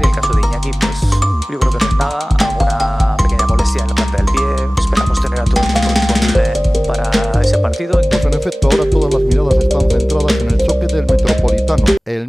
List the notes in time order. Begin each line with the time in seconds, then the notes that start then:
0.03 G1 C6, kick, closed hi-hat
0.14 closed hi-hat
0.23 D6, closed hi-hat
0.33 G1, kick, closed hi-hat
0.43 G1 A#5, closed hi-hat
0.53 closed hi-hat
0.63 closed hi-hat
0.73 closed hi-hat
0.82 A#5, snare, clap, closed hi-hat
0.92 closed hi-hat
1.02 G2, kick, closed hi-hat
1.12 C6, closed hi-hat
1.22 D6, closed hi-hat
1.32 D2
1.42 closed hi-hat
1.61 G1 C6, kick, closed hi-hat
1.72 closed hi-hat
1.81 D6, snare, clap, closed hi-hat
1.91 G1, kick, closed hi-hat
2.01 A#5, closed hi-hat
2.11 closed hi-hat
2.21 closed hi-hat
2.30 G1, kick, closed hi-hat
2.40 G5, snare, clap, closed hi-hat
2.50 closed hi-hat
2.60 G1 F5, kick, closed hi-hat
2.70 closed hi-hat
2.80 G5, closed hi-hat
3.00 G1, kick, closed hi-hat
3.19 C2 C6, kick, closed hi-hat
3.29 closed hi-hat
3.39 D6, closed hi-hat
3.49 C2, kick, closed hi-hat
3.59 C2 A#5, closed hi-hat
3.69 closed hi-hat
3.79 closed hi-hat
3.89 closed hi-hat
3.98 A#5, snare, clap, closed hi-hat
4.08 closed hi-hat
4.18 C2, kick, closed hi-hat
4.27 C6, closed hi-hat
4.37 D6, closed hi-hat
4.58 closed hi-hat
4.77 C2 C6, kick, closed hi-hat
4.87 closed hi-hat
4.96 D#6, snare, clap, closed hi-hat
5.06 C2, kick, closed hi-hat
5.17 C6, closed hi-hat
5.26 closed hi-hat
5.36 closed hi-hat
5.46 C2, kick, closed hi-hat
5.56 G5, snare, closed hi-hat
5.63 snare, closed hi-hat
5.69 snare
5.75 F5, snare, closed hi-hat
5.82 snare, closed hi-hat
5.89 snare
5.96 G5, snare, closed hi-hat
6.02 snare
6.09 snare
6.15 snare, closed hi-hat
6.22 snare
6.28 snare
6.35 G1 C5, kick, closed hi-hat
6.45 closed hi-hat
6.55 D5, closed hi-hat
6.64 G1, kick, closed hi-hat
6.74 G1 A#4, closed hi-hat
6.84 closed hi-hat
6.94 closed hi-hat
7.04 closed hi-hat
7.13 A#4, snare, clap, closed hi-hat
7.24 closed hi-hat
7.34 G2, kick, closed hi-hat
7.43 C5, closed hi-hat
7.53 D5, closed hi-hat
7.63 D2
7.74 closed hi-hat
7.93 G1 C5, kick, closed hi-hat
8.03 closed hi-hat
8.12 D5, snare, clap, closed hi-hat
8.22 G1, kick, closed hi-hat
8.32 A#4, closed hi-hat
8.42 closed hi-hat
8.52 closed hi-hat
8.62 G1, kick, closed hi-hat
8.71 G4, snare, clap, closed hi-hat
8.82 closed hi-hat
8.92 G1 F4, kick, closed hi-hat
9.02 closed hi-hat
9.11 G4, closed hi-hat
9.31 G1, kick, closed hi-hat
9.50 C2 C5, kick, closed hi-hat
9.61 closed hi-hat
9.71 D5, closed hi-hat
9.80 C2, kick, closed hi-hat
9.90 C2 A#4, closed hi-hat
10.00 closed hi-hat
10.10 closed hi-hat
10.20 closed hi-hat
10.29 A#4, snare, clap, closed hi-hat
10.40 closed hi-hat
10.50 C2, kick, closed hi-hat
10.59 C5, closed hi-hat
10.69 D5, closed hi-hat
10.89 closed hi-hat
11.09 C2 C5, kick, closed hi-hat
11.19 closed hi-hat
11.28 D#5, snare, clap, closed hi-hat
11.38 C2, kick, closed hi-hat
11.48 C5, closed hi-hat
11.58 closed hi-hat
11.68 closed hi-hat
11.78 C2, kick, closed hi-hat
11.87 G4, snare, clap, closed hi-hat